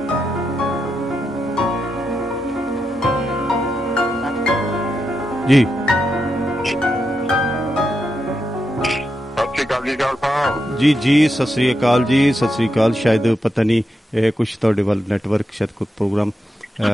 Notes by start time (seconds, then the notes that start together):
Already playing: C#2 C#4 F4 G#4 F5 C#6 F6
0.00 G#3
0.09 F1 F2 D#5 D#6
0.23 G#3
0.35 F4
0.48 C#4
0.59 G#3 C#5 G#5 C#6
0.72 F4
0.85 G#4
0.97 C#4
1.10 F4
1.22 G#3
1.35 C#4
1.46 G#3
1.57 A#1 C#5 A#5 C#6
1.70 A#3
1.83 F4
1.94 C#4
2.06 A#3
2.19 F4
2.30 A#4
2.43 C#4
2.55 F4
2.67 A#3
2.81 C#4
2.92 A#3
3.02 C#2 C5 C6
3.15 A#3
3.28 F4
3.39 C#4
3.50 A#3 A#4 F5 A#5
3.62 F4
3.75 C#4
3.86 A#3
3.97 F4 F5 C#6 F6
4.10 A#3
4.23 C#4
4.35 A#3
4.46 G#1 C6 G#6 C7
4.61 G#3
4.72 F4
4.84 C4
4.96 G#3
5.08 F4
5.19 G#4
5.31 C4
5.42 F4
5.53 G#3
5.65 C4
5.78 G#3
5.88 F#1 A#5 F#6 A#6
5.99 A#3
6.12 F4
6.23 C#4
6.35 A#3
6.47 F4
6.59 A#4
6.71 C#4
6.82 F4 F#5 F#6
6.95 A#3
7.07 C#4
7.18 A#3
7.29 G1 G5 D#6 G6
7.42 A#3
7.54 D#4
7.65 C#4
7.76 G#1 D#5 G#5 D#6
7.90 G#3
8.02 F4
8.15 C#4
8.27 G#1
8.40 G#3
8.54 F#4
8.68 C4
8.77 C#2 G#3 C#4 F4 D#6
8.82 D#5 G#5
9.37 C#5 G#5 C#6
10.44 C#2 F5 C#6 F6
10.58 G#3
10.70 G#4
10.83 G#3
10.95 F4
11.08 G#3
11.21 C#4
11.32 D#4
11.45 C#4
11.57 G#3
11.69 C#4
11.82 G#3
11.92 F2 D#5 D#6
12.06 G#3
12.18 G#4
12.31 G#3
12.41 F4 C#5 G#5 C#6
12.55 G#3
12.66 C#4
12.78 D#4
12.90 C#4
13.03 G#3
13.15 C#4
13.27 G#3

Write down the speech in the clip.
ਜੀ। ਸਤਿ ਸ਼੍ਰੀ ਅਕਾਲ ਜੀ ਜਲ ਸਾਹਿਬ। ਜੀ ਜੀ ਸਤਿ ਸ੍ਰੀ ਅਕਾਲ ਜੀ ਸਤਿ ਸ੍ਰੀ ਅਕਾਲ। ਸ਼ਾਇਦ ਪਤਾ ਨਹੀਂ ਕੁਝ ਤੁਹਾਡੇ ਵੱਲ ਨੈਟਵਰਕ ਸ਼ਾਇਦ ਕੋਈ ਪ੍ਰੋਗਰਾਮ